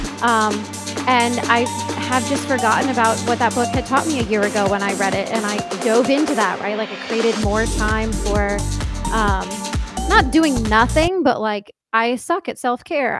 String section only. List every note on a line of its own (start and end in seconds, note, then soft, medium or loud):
0.05 7.39 G2 medium
0.05 7.39 G3 medium
0.05 7.39 A#3 medium
0.05 3.70 D4 medium
3.74 7.39 C4 medium
7.43 11.08 G3 medium
7.43 11.08 A#3 medium
7.43 11.08 D4 medium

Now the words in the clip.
Um, and I have just forgotten about what that book had taught me a year ago when I read it and I dove into that, right? Like it created more time for um not doing nothing, but like I suck at self-care.